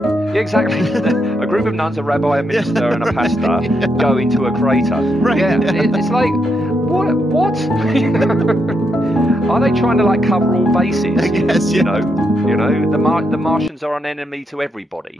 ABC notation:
X:1
M:3/4
L:1/16
Q:1/4=119
K:E
V:1 name="Felt piano"
d4 c4 B4 | A8 z4 | g2 G2 F2 G4 g2 | g2 G2 F2 G2 E,2 g2 |
b2 B2 A2 B2 D,2 g2 | a2 A2 G2 A4 e2 | g2 G2 F2 G4 e2 | g2 G2 F2 G4 e2 |
g2 G2 F2 G4 d2 |]
V:2 name="Felt piano" clef=bass
G,,4 [G,B,D]4 [G,B,D]4 | A,,4 [E,A,C]4 [E,A,C]4 | E,, G, B, B,, G, B,, B, G, B,, G, B, B,, | E,, G, C E, G, E, C G,2 G, C E, |
G,, B, D D, B, D, D B,2 B, D D, | A,, A, C E, A, E, C A, E, A, C E, | E,, G, B, B,, G, B,, B, G, B,, G, B, B,, | E,, G, C E, G, E, C G, E, G, C E, |
G,, G, [B,D] D, G, D, [B,D] G, D, G, [B,D] D, |]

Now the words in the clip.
Yeah, exactly. a group of nuns, a rabbi, a minister, and a pastor go into a crater. Right, Yeah, yeah. it, it's like what? What? Are they trying to like cover all bases? I here? guess, You know, you know, the Mar- the Martians are an enemy to everybody.